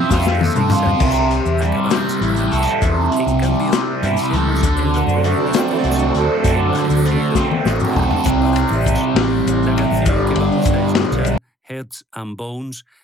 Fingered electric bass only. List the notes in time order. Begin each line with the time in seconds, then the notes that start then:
0.11 F2
0.55 G2
1.01 C2
1.45 E2
2.21 A1
2.52 C2
2.82 E2
3.26 C2
4.03 G2
4.33 C#2
4.63 D2
5.07 F#2
5.84 C2
6.14 D2
6.44 F#2
6.90 D2
7.65 A1
7.95 B1
8.25 C2
8.71 A1
9.15 A1
9.46 A1
9.91 A1
10.06 G1
10.35 G1
10.66 G2
11.11 B1